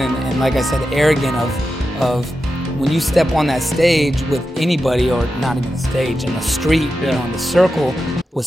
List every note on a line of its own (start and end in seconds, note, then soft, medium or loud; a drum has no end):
0.00 0.27 C3 loud
0.00 0.28 G3 loud
0.00 0.57 C4 medium
0.00 0.14 D#4 medium
0.00 0.57 E4 medium
0.00 0.58 A4 medium
0.09 0.29 C2 medium
0.09 0.32 C4 medium
0.09 ride medium
0.31 0.50 C2 medium
0.31 0.51 C3 medium
0.31 0.51 A3 loud
0.31 snare loud
0.31 ride medium
0.36 0.54 G#4 medium
0.52 0.71 C2 medium
0.52 0.72 C3 medium
0.52 0.73 A3 medium
0.52 kick medium
0.52 ride medium
0.57 0.81 D#4 loud
0.73 0.93 A#1 medium
0.73 1.13 C3 medium
0.73 1.13 G3 medium
0.73 kick loud
0.73 ride medium
0.79 0.97 C4 loud
0.94 1.14 C2 medium
0.94 ride medium
1.00 1.22 G#4 medium
1.16 1.35 A#1 medium
1.16 1.36 C3 medium
1.16 1.36 G3 medium
1.16 snare loud
1.16 ride medium
1.21 1.40 D#4 loud
1.38 1.57 G2 medium
1.38 1.58 C3 medium
1.38 1.58 G3 medium
1.38 1.55 C4 medium
1.38 1.56 E4 medium
1.38 1.57 A#4 medium
1.38 snare medium
1.44 1.62 C4 loud
1.48 floor tom medium
1.59 1.79 F1 loud
1.59 1.80 F2 medium
1.59 1.80 C3 loud
1.59 1.81 F3 loud
1.59 2.28 C4 medium
1.59 2.28 F4 medium
1.59 2.29 A4 medium
1.59 kick loud
1.59 crash loud
1.71 snare soft
1.80 2.00 G#1 medium
1.80 2.02 G#2 medium
1.80 2.02 D#3 loud
1.80 2.02 G#3 medium
1.80 kick loud
1.80 ride medium
2.01 2.21 F1 medium
2.01 2.20 F2 medium
2.01 2.19 C3 medium
2.01 snare loud
2.01 ride loud
2.23 2.43 F1 medium
2.23 2.41 F2 medium
2.23 2.41 C3 medium
2.23 ride medium
2.44 2.64 F1 loud
2.44 2.65 F2 medium
2.44 2.66 C3 medium
2.44 2.66 F3 loud
2.44 kick loud
2.44 ride medium
2.65 2.86 F1 medium
2.65 2.83 F2 medium
2.65 2.84 C3 medium
2.65 3.17 C4 medium
2.65 3.18 F4 medium
2.65 3.18 A4 medium
2.65 ride medium
2.86 3.07 G#1 medium
2.86 3.08 G#2 medium
2.86 3.08 D#3 loud
2.86 3.08 G#3 medium
2.86 snare loud
2.86 ride loud
3.08 3.28 F1 loud
3.08 3.29 F2 medium
3.08 3.29 C3 loud
3.08 3.30 F3 loud
3.08 kick loud
3.08 ride medium
3.27 3.49 D#2 medium
3.27 3.50 D#3 medium
3.27 3.50 A#3 loud
3.27 3.97 C4 medium
3.27 3.51 D#4 loud
3.27 3.97 F4 medium
3.27 3.98 A4 loud
3.27 kick loud
3.27 ride medium
3.40 snare soft
3.50 3.71 A#1 medium
3.50 3.72 A#2 medium
3.50 3.72 F3 loud
3.50 3.72 A#3 loud
3.50 ride medium
3.71 3.92 F1 medium
3.71 3.89 F2 medium
3.71 3.89 C3 medium
3.71 snare loud
3.71 ride medium
3.93 4.13 F1 medium
3.93 4.10 F2 medium
3.93 4.11 C3 medium
3.93 ride medium
4.13 4.34 F1 medium
4.13 4.35 F2 medium
4.13 4.35 C3 medium
4.13 4.35 F3 loud
4.13 kick loud
4.13 ride medium
4.35 4.87 C4 medium
4.35 4.87 F4 medium
4.35 4.88 A4 loud
4.35 ride medium
4.46 snare soft
4.56 snare loud
4.56 ride medium
4.78 4.98 F1 medium
4.78 4.96 F2 medium
4.78 4.96 C3 medium
4.78 ride medium
4.99 5.19 F1 medium
4.99 5.20 F2 loud
4.99 5.20 C3 loud
4.99 5.21 F3 loud
4.99 5.68 C4 medium
4.99 5.68 F4 medium
4.99 5.68 C5 loud
4.99 kick loud
4.99 ride loud
5.11 snare soft
5.20 5.40 G#1 loud
5.20 5.41 G#2 loud
5.20 5.42 D#3 medium
5.20 5.42 G#3 loud
5.20 kick loud
5.20 ride medium
5.42 5.62 F1 medium
5.42 5.59 F2 medium
5.42 5.59 C3 medium
5.42 snare loud
5.42 ride loud
5.62 5.83 F1 medium
5.62 5.80 F2 medium
5.62 5.80 C3 medium
5.62 ride medium
5.84 6.04 F1 loud
5.84 6.05 F2 loud
5.84 6.05 C3 medium
5.84 6.06 F3 loud
5.84 kick loud
5.84 ride loud
6.05 6.25 F1 medium
6.05 6.23 F2 medium
6.05 6.23 C3 medium
6.05 6.57 C4 medium
6.05 6.57 F4 medium
6.05 6.58 A4 loud
6.05 ride medium
6.16 snare soft
6.26 6.47 G#1 medium
6.26 6.48 G#2 medium
6.26 6.48 D#3 loud
6.26 6.48 G#3 medium
6.26 snare loud
6.26 ride medium
6.48 6.68 F1 loud
6.48 6.69 F2 medium
6.48 6.69 C3 medium
6.48 6.69 F3 loud
6.48 kick loud
6.48 ride medium
6.69 6.89 A#1 medium
6.69 6.90 A#2 loud
6.69 6.89 F3 loud
6.69 6.91 A#3 loud
6.69 7.37 C4 medium
6.69 7.37 F4 medium
6.69 7.38 C5 medium
6.69 kick loud
6.69 ride loud
6.81 snare soft
6.90 7.11 F2 loud
6.90 7.11 F3 medium
6.90 7.11 C4 medium
6.90 7.12 F4 loud
6.90 ride medium
7.12 7.52 F1 medium
7.12 7.54 F2 medium
7.12 7.54 C3 medium
7.12 7.54 F3 loud
7.12 snare loud
7.12 ride medium
7.34 ride medium
7.54 7.93 D#2 medium
7.54 7.96 D#3 medium
7.54 7.71 A#3 loud
7.54 7.96 A#3 loud
7.54 7.96 D#4 loud
7.54 7.72 D#4 medium
7.54 7.72 A#4 loud
7.54 snare medium
7.65 snare medium
7.76 7.97 A#3 medium
7.76 7.97 D#4 medium
7.76 7.98 A#4 loud
7.76 snare medium
7.87 snare medium
7.96 8.22 F1 medium
7.96 8.22 F2 medium
7.96 8.22 C3 medium
7.96 8.22 F3 medium
7.96 8.22 C4 medium
7.96 8.22 F4 medium
7.96 8.22 A4 loud
7.96 snare medium
8.07 snare medium
8.17 snare loud